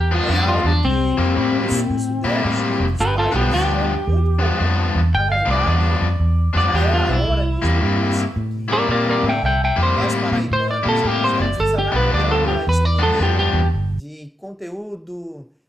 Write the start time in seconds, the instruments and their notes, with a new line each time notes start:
Already playing: fingered electric bass E2, clean electric guitar G4
0.11 overdriven electric guitar G2 F3 B3 D4, clean electric guitar F4
0.29 fingered electric bass F2, overdriven electric guitar G2 F3 B3 D4, clean electric guitar D4
0.48 clean electric guitar F4
0.64 fingered electric bass E2, clean electric guitar D4
0.84 fingered electric bass C2, clean electric guitar C4
1.17 fingered electric bass F2, overdriven electric guitar C3 G3 A#3 E4
1.36 fingered electric bass A2, overdriven electric guitar C3 G3 A#3 E4
1.71 fingered electric bass A#2
1.90 fingered electric bass A2
2.24 fingered electric bass A#2, overdriven electric guitar C3 G3 A#3 E4
2.43 fingered electric bass A2, overdriven electric guitar C3 G3 A#3 E4
2.80 fingered electric bass F1
2.99 fingered electric bass G1, clean electric guitar G4 B4
3.18 clean electric guitar F4 A4
3.32 fingered electric bass B1, overdriven electric guitar G2 F3 B3 D4, clean electric guitar G4
3.36 clean electric guitar B3
3.52 fingered electric bass D2, overdriven electric guitar G2 F3 B3 D4, clean electric guitar G4
4.07 fingered electric bass E2
4.39 overdriven electric guitar G2 F3 B3 D4
4.58 fingered electric bass F2, overdriven electric guitar G2 F3 B3 D4
4.95 fingered electric bass E2
5.13 fingered electric bass G1, clean electric guitar G5
5.32 clean electric guitar F5
5.46 fingered electric bass C2, overdriven electric guitar G2 F3 B3 D4
5.51 clean electric guitar D5
5.65 fingered electric bass E2, overdriven electric guitar G2 F3 B3 D4
6.01 fingered electric bass F2
6.20 fingered electric bass E2
6.53 fingered electric bass F2, overdriven electric guitar G2 F3 B3 D4
6.57 clean electric guitar D5
6.73 fingered electric bass E2, overdriven electric guitar G2 F3 B3 D4, clean electric guitar G4
6.94 clean electric guitar F4
7.09 fingered electric bass B1, clean electric guitar E4
7.29 fingered electric bass C2
7.62 fingered electric bass E2, overdriven electric guitar C3 G3 A#3 E4
7.81 fingered electric bass G2, overdriven electric guitar C3 G3 A#3 E4
8.36 fingered electric bass A2
8.68 overdriven electric guitar C3 G3 A#3 E4
8.72 clean electric guitar A#4 D5
8.88 fingered electric bass A#2, overdriven electric guitar C3 G3 A#3 E4, clean electric guitar A#4 D5
9.09 clean electric guitar A#4 D5
9.23 fingered electric bass A2
9.29 clean electric guitar E5 G5
9.42 fingered electric bass C2, clean electric guitar E5 G5
9.64 clean electric guitar E5 G5
9.76 fingered electric bass F2, overdriven electric guitar C3 G3 A#3 E4
9.83 clean electric guitar C5
9.95 fingered electric bass A2, overdriven electric guitar C3 G3 A#3 E4
10.32 fingered electric bass A#2
10.51 fingered electric bass A2, clean electric guitar C5
10.71 clean electric guitar D5
10.83 fingered electric bass A#2, overdriven electric guitar C3 G3 A#3 E4
10.89 clean electric guitar A4
11.03 fingered electric bass A2, overdriven electric guitar C3 G3 A#3 E4
11.07 clean electric guitar G4
11.24 clean electric guitar C5
11.40 fingered electric bass F#1, clean electric guitar D5
11.59 fingered electric bass G1, clean electric guitar A4
11.79 clean electric guitar G4
11.92 fingered electric bass B1, overdriven electric guitar G2 F3 B3 D4
11.96 clean electric guitar B4
12.11 fingered electric bass D2, overdriven electric guitar G2 F3 B3 D4, clean electric guitar D5
12.31 clean electric guitar A4
12.48 clean electric guitar G4
12.67 fingered electric bass E2, clean electric guitar B4
12.85 clean electric guitar D5
12.99 overdriven electric guitar G2 F3 B3 D4
13.03 clean electric guitar A4
13.18 fingered electric bass F2, overdriven electric guitar G2 F3 B3 D4
13.23 clean electric guitar G4
13.39 clean electric guitar G4
13.53 fingered electric bass E2
13.74 fingered electric bass G1